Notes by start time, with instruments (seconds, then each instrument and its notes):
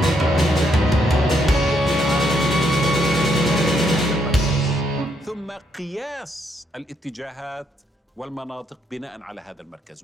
Already playing: violin B5
0.01 picked electric bass C#2, distorted electric guitar D#3 F#3 B3 D#4, clean electric guitar C#5, snare
0.20 overdriven electric guitar F#3 B3 D#4, mid tom
0.38 picked electric bass C#2, overdriven electric guitar D#3 F#3 B3 D#4, snare
0.54 distorted electric guitar F#3 B3 D#4, muted overdriven electric guitar stroke, snare
0.73 picked electric bass G#2, overdriven electric guitar B2 D#3 F#3 B3 D#4, clean electric guitar B4, floor tom
0.92 overdriven electric guitar F#3 B3 D#4, floor tom
1.10 picked electric bass C#2, overdriven electric guitar D#3 F#3 B3 D#4, floor tom
1.28 distorted electric guitar F#3 B3 D#4, snare
1.47 picked electric bass C#2, overdriven electric guitar C#3 G#3, clean electric guitar C#5, violin C#6, kick, crash
1.51 overdriven electric guitar C#4
1.87 snare
1.98 snare
2.08 snare
2.19 snare
2.29 snare
2.39 snare
2.50 snare
2.61 snare
2.71 snare
2.82 snare
2.93 snare
3.03 snare
3.14 snare
3.24 snare
3.34 snare
3.45 snare
3.56 snare
3.66 snare
3.77 snare
3.87 snare
3.98 snare
4.34 kick, crash